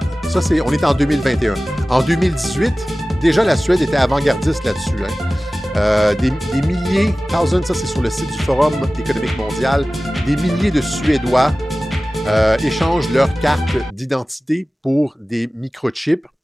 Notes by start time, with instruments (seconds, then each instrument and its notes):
0.01 supersaw synth B4, kick, closed hi-hat, shaker
0.12 supersaw synth B4, closed hi-hat
0.23 fm bass E2, supersaw synth D5, closed hi-hat, shaker
0.34 fm bass E2, supersaw synth B4, closed hi-hat, shaker
0.45 supersaw synth B4, kick, closed hi-hat, shaker
0.56 supersaw synth B4, closed hi-hat
0.67 fm bass D2, supersaw synth B4, closed hi-hat, shaker
0.78 fm bass E1, supersaw synth B4, closed hi-hat, shaker
0.89 supersaw synth E5, kick, closed hi-hat, shaker
1.00 supersaw synth G4, closed hi-hat
1.11 fm bass C2, supersaw synth G4, open hi-hat, shaker
1.22 fm bass C2, supersaw synth E5, closed hi-hat, shaker
1.33 supersaw synth G4, kick, closed hi-hat, shaker
1.45 supersaw synth E5, closed hi-hat
1.55 fm bass C2, supersaw synth G4, open hi-hat, shaker
1.66 fm bass G1, supersaw synth C5, closed hi-hat, shaker
1.78 supersaw synth G4, kick, closed hi-hat, shaker
1.88 supersaw synth G4, closed hi-hat
2.00 fm bass C2, supersaw synth E5, open hi-hat, shaker
2.10 fm bass C2, supersaw synth G4, closed hi-hat, shaker
2.22 supersaw synth G4, kick, closed hi-hat, shaker
2.33 supersaw synth E5, closed hi-hat
2.44 fm bass C2, supersaw synth G4, open hi-hat, shaker
2.55 fm bass C2, supersaw synth G4, closed hi-hat, shaker
2.66 supersaw synth A5, kick, closed hi-hat, shaker
2.77 supersaw synth A4, closed hi-hat
2.87 fm bass A1, supersaw synth A4, open hi-hat, shaker
2.99 fm bass A1, supersaw synth A5, closed hi-hat, shaker
3.10 supersaw synth A4, kick, closed hi-hat, shaker
3.21 supersaw synth A5, closed hi-hat
3.32 fm bass A1, supersaw synth A4, open hi-hat, shaker
3.43 fm bass A2, supersaw synth E5, closed hi-hat, shaker
3.54 supersaw synth A4, kick, closed hi-hat, shaker
3.65 supersaw synth A4, closed hi-hat
3.76 fm bass A1, supersaw synth A5, open hi-hat, shaker
3.87 fm bass A1, supersaw synth A4, closed hi-hat, shaker
3.98 supersaw synth A4, kick, closed hi-hat, shaker
4.09 supersaw synth B5, closed hi-hat
4.20 fm bass A1, supersaw synth A4, open hi-hat, shaker
4.31 fm bass A1, supersaw synth A4, closed hi-hat, shaker
4.42 supersaw synth A5, kick, closed hi-hat, shaker
4.53 supersaw synth C5, closed hi-hat
4.64 fm bass F1, supersaw synth C5, open hi-hat, shaker
4.76 fm bass F1, supersaw synth A5, closed hi-hat, shaker
4.86 supersaw synth C5, kick, closed hi-hat, shaker
4.98 supersaw synth A5, closed hi-hat
5.09 fm bass F1, supersaw synth C5, open hi-hat, shaker
5.20 fm bass F2, supersaw synth F5, closed hi-hat, shaker
5.30 supersaw synth C5, kick, closed hi-hat, shaker
5.42 supersaw synth C5, closed hi-hat
5.53 fm bass F1, supersaw synth A5, open hi-hat, shaker
5.63 fm bass F1, supersaw synth C5, closed hi-hat, shaker
5.75 supersaw synth C5, kick, closed hi-hat, shaker
5.86 supersaw synth C6, closed hi-hat
5.97 fm bass F1, supersaw synth C5, open hi-hat, shaker
6.08 fm bass F1, supersaw synth C5, closed hi-hat, shaker
6.19 supersaw synth F5, kick, closed hi-hat, shaker
6.30 supersaw synth A4, closed hi-hat
6.41 fm bass F1, supersaw synth A4, open hi-hat, shaker
6.52 fm bass F1, supersaw synth F5, closed hi-hat, shaker
6.63 supersaw synth A4, kick, closed hi-hat, shaker
6.74 supersaw synth F5, closed hi-hat
6.85 fm bass F1, supersaw synth A4, open hi-hat, shaker
6.96 fm bass F2, supersaw synth D5, closed hi-hat, shaker
7.07 supersaw synth A4, kick, closed hi-hat, shaker
7.18 supersaw synth A4, closed hi-hat
7.29 fm bass F1, supersaw synth C5, open hi-hat, shaker
7.40 fm bass F2, supersaw synth A4, closed hi-hat, shaker
7.51 supersaw synth A4, kick, closed hi-hat, shaker
7.62 supersaw synth B4, closed hi-hat
7.73 fm bass F1, supersaw synth A4, open hi-hat, shaker
7.84 fm bass F1, supersaw synth A4, closed hi-hat, shaker
7.95 analog synth pad E3 A3 C4, supersaw synth A5, kick, closed hi-hat, shaker
8.06 supersaw synth A4, closed hi-hat
8.17 fm bass A1, supersaw synth A4, open hi-hat, shaker
8.28 fm bass A1, supersaw synth A5, closed hi-hat, shaker
8.39 supersaw synth A4, kick, clap, closed hi-hat, shaker
8.51 supersaw synth A5, closed hi-hat
8.62 fm bass A1, supersaw synth A4, open hi-hat, shaker
8.72 fm bass A2, supersaw synth E5, closed hi-hat, shaker
8.83 supersaw synth A4, kick, closed hi-hat, shaker
8.95 supersaw synth A4, closed hi-hat
9.06 fm bass A1, supersaw synth A5, open hi-hat, shaker
9.17 fm bass A1, supersaw synth A4, closed hi-hat, shaker
9.28 supersaw synth A4, kick, clap, closed hi-hat, shaker
9.39 supersaw synth B5, closed hi-hat
9.50 fm bass A1, supersaw synth A4, open hi-hat, shaker
9.61 fm bass A1, supersaw synth A4, closed hi-hat, shaker
9.72 analog synth pad F3, supersaw synth F5, kick, closed hi-hat, shaker
9.83 supersaw synth F4, closed hi-hat
9.94 fm bass A1, supersaw synth F4, open hi-hat, shaker
10.05 fm bass A1, supersaw synth F5, closed hi-hat, shaker
10.16 supersaw synth F4, kick, clap, closed hi-hat, shaker
10.27 supersaw synth F5, closed hi-hat
10.37 fm bass A1, supersaw synth F4, open hi-hat, shaker
10.49 fm bass A2, supersaw synth D5, closed hi-hat, shaker
10.59 supersaw synth F4, kick, clap, closed hi-hat, shaker
10.71 supersaw synth F4, closed hi-hat
10.82 fm bass A1, supersaw synth F5, open hi-hat, shaker
10.93 fm bass A1, supersaw synth F4, closed hi-hat, shaker
11.04 supersaw synth F4, kick, clap, closed hi-hat, shaker
11.15 supersaw synth G5, closed hi-hat
11.26 fm bass A1, supersaw synth F4, open hi-hat, shaker
11.37 fm bass A1, supersaw synth F4, closed hi-hat, shaker
11.48 analog synth pad E3, supersaw synth A5, kick, closed hi-hat, shaker
11.59 supersaw synth A4, closed hi-hat
11.70 fm bass A1, supersaw synth A4, open hi-hat, shaker
11.81 fm bass A1, supersaw synth A5, closed hi-hat, shaker
11.92 supersaw synth A4, kick, clap, closed hi-hat, shaker
12.03 supersaw synth A5, closed hi-hat
12.14 fm bass A1, supersaw synth A4, open hi-hat, shaker
12.25 fm bass A2, supersaw synth E5, closed hi-hat, shaker
12.36 supersaw synth A4, kick, closed hi-hat, shaker
12.47 supersaw synth A4, closed hi-hat
12.58 fm bass A1, supersaw synth A5, open hi-hat, shaker
12.69 fm bass A1, supersaw synth A4, closed hi-hat, shaker
12.81 supersaw synth A4, kick, clap, closed hi-hat, shaker
12.92 supersaw synth B5, closed hi-hat
13.03 fm bass A1, supersaw synth A4, open hi-hat, shaker
13.14 fm bass A1, supersaw synth A4, closed hi-hat, shaker
13.25 analog synth pad E4 G4 B4, supersaw synth G5, kick, closed hi-hat, shaker
13.36 supersaw synth B4, closed hi-hat
13.47 fm bass E2, supersaw synth B4, open hi-hat, shaker
13.57 fm bass E2, supersaw synth G5, closed hi-hat, shaker
13.69 supersaw synth B4, kick, clap, closed hi-hat, shaker
13.80 supersaw synth G5, closed hi-hat